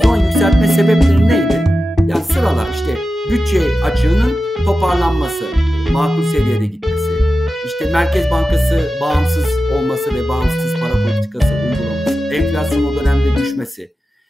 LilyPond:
<<
  \new Staff \with { instrumentName = "Lead electric guitar" } { \time 7/8 \key e \mixolydian \tempo 4 = 92 e''2~ e''8 r4 | fis'4 gis'4 b'4 a'8 | gis'8 fis'4 e'8 gis'4 r8 | a'4 b'8 cis''8 d''4 cis''8 |
b'8 a'4 gis'8 b'8 b'8 cis''8 | d''8 cis''4. gis'4 b'8 | }
  \new Staff \with { instrumentName = "Synth arpeggio sound" } { \time 7/8 \key e \mixolydian e'8 d'4 cis'8 d'4 e'8 | r2. r8 | r2. r8 | r2. r8 |
r2. r8 | cis4 cis'8 e'8 d'4 cis'8 | }
  \new Staff \with { instrumentName = "Clean electric guitar" } { \time 7/8 \key e \mixolydian cis'8 b4. e'4 r8 | r2. r8 | r2. r8 | r2. r8 |
r2. r8 | gis2.~ gis8 | }
  \new Staff \with { instrumentName = "Upright bass" } { \clef bass \time 7/8 \key e \mixolydian e,8. e8. e,8 r16 e8 r16 e16 r16 | e,8 d,8 r8 d,8 b,,8 b,,8 r8 | e,8 b,,8 r8 d,8 e8. gis,8 r16 | e,8 d,8 r8 d,8 b,,8 b,,8 r8 |
e,8 b,,8 r8 d,8 e8. gis,8 r16 | e,8 e,8 r8 e,8 cis,8 cis,8 r8 | }
  \new DrumStaff \with { instrumentName = "Drums" } \drummode { \time 7/8 <bd sn>16 bd8 bd16 sn8 sn16 toml16 r16 sn16 tomfh8 tomfh16 sn16 | r4 r4 r4. | r4 r4 r4. | r4 r4 r4. |
r4 r4 r4. | <hh bd>8 hh8 <hh sn>8 hh8 hh8 hh8 hh8 | }
>>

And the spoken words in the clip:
zaman yükseltme sebepleri neydi? Yani sırala işte bütçe açığının toparlanması, makul seviyede gitmesi, işte Merkez Bankası bağımsız olması ve bağımsız para politikası uygulaması, enflasyon o dönemde düşmesi,